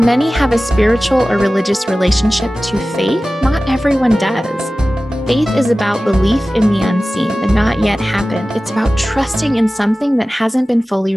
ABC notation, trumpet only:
X:1
M:4/4
L:1/16
Q:1/4=88
K:A
V:1 name="Trumpet"
A3 c3 c4 A G G2 A _B- | _B3 d3 d ^B _B2 ^B4 z2 | e2 c4 B c6- c G A- | A3 c2 A G A4- A z4 |]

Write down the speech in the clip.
many have a spiritual or religious relationship to faith, not everyone does. Faith is about belief in the unseen, the not yet happened. It's about trusting in something that hasn't been fully